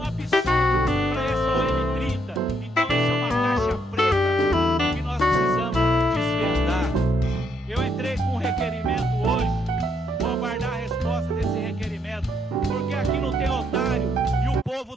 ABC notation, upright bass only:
X:1
M:3/4
L:1/8
Q:"Swing" 1/4=148
K:Ador
V:1 name="Upright bass" clef=bass
A,,, z B,,,2 G,,,2 | A,,,2 C,,2 G,,2 | A,,2 B,,2 A,,2 | G,,2 F,,2 E,,2 |
D,,2 C,, z B,,,2 | A,,,2 C,,2 B,,,2 | C,,2 G,,2 F,,2 | E,,2 B,,,2 A,,,2 |
E,,2 D,,2 C,,2 | E,,2 G,,2 E,,2 | A,,2 G,,2 C,,2 | D,,2 C,,2 B,,,2 |]